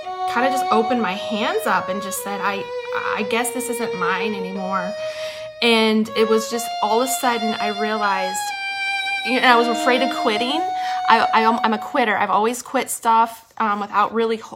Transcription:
\new Staff \with { instrumentName = "Violin" } { \time 3/4 \key fis \major \tempo 4 = 60 <fis' fis''>4 dis''8 cis''8 b'4 | ais'4 dis''4 r8 cis''8 | eis''4. gis''8 g''4 | <dis' eis''>4 fis''4. r8 | }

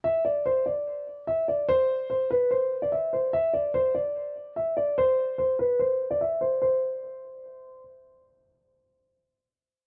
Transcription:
\new Staff \with { instrumentName = "Grand piano" } { \time 4/4 \key c \major \tempo 4 = 146 e''8 d''8 c''8 d''4. e''8 d''8 | c''4 c''8 b'8 c''8. d''16 e''8 c''8 | e''8 d''8 c''8 d''4. e''8 d''8 | c''4 c''8 b'8 c''8. d''16 e''8 c''8 |
c''2. r4 | r1 | }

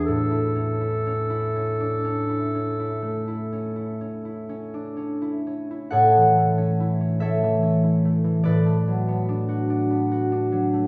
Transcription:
<<
  \new Staff \with { instrumentName = "Clarinet" } { \time 12/8 \key a \major \tempo 4. = 45 a'1~ a'4. r8 | r1. | }
  \new Staff \with { instrumentName = "Harp" } { \time 12/8 \key a \major << { r1. | <a' cis'' fis''>4. <a' cis'' e''>4. <a' b' d''>2. | } \\ { <a, e'>16 e'16 cis'16 e'16 cis'16 e'16 cis'16 d'16 cis'16 e'16 cis'16 e'16 a16 e'16 cis'16 e'16 cis'16 e'16 cis'16 d'16 cis'16 e'16 cis'16 e'16 | a,16 e16 a16 cis'16 e'16 cis'16 a16 e16 cis'16 e'16 a16 e16 a,16 a16 fis16 b16 d'16 fis'16 d'16 b16 fis'16 d'16 fis16 a16 | } >> }
>>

